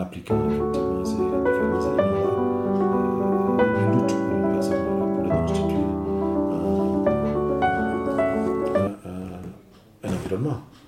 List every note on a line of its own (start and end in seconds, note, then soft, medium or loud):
0.30 1.92 D2 soft
0.30 1.42 A4 medium
0.45 0.67 A3 soft
0.60 0.82 F#4 soft
0.74 1.18 C#4 soft
1.04 1.24 A3 soft
1.19 1.38 F#4 soft
1.32 1.74 C#4 soft
1.45 1.98 B4 medium
1.60 1.79 A3 soft
1.72 1.92 F#4 soft
1.85 1.97 C#4 soft
1.98 3.56 G2 soft
1.98 3.59 D5 medium
2.11 2.32 G3 soft
2.24 2.45 F#4 soft
2.37 2.80 B3 soft
2.65 2.86 G3 soft
2.80 3.00 F#4 soft
2.93 3.35 B3 soft
3.20 3.40 G3 soft
3.32 3.53 F#4 soft
3.47 3.60 B3 soft
3.59 5.25 A2 soft
3.59 4.71 B4 medium
3.73 3.95 G3 soft
3.87 4.09 E4 soft
4.02 4.46 C#4 soft
4.31 4.52 G3 soft
4.43 4.65 E4 soft
4.57 5.02 C#4 soft
4.71 5.29 C#5 medium
4.86 5.08 G3 soft
5.00 5.23 E4 soft
5.17 5.30 C#4 soft
5.30 7.02 E2 soft
5.30 6.48 E5 soft
5.47 5.69 G3 soft
5.62 5.84 E4 soft
5.75 6.22 D4 soft
6.05 6.28 G3 soft
6.21 6.43 E4 soft
6.35 6.80 D4 soft
6.64 6.86 G3 soft
6.79 7.01 E4 soft
6.94 7.07 D4 soft
7.06 8.70 D2 soft
7.06 7.63 D5 medium
7.22 7.44 A3 soft
7.35 7.57 F#4 soft
7.49 7.93 C#4 soft
7.62 8.17 F#5 medium
7.77 7.99 A3 soft
7.93 8.13 F#4 soft
8.07 8.49 C#4 soft
8.18 8.73 E5 medium
8.33 8.55 A3 soft
8.46 8.68 F#4 soft
8.62 8.74 C#4 soft
8.75 8.87 G2 soft
8.75 8.87 D5 medium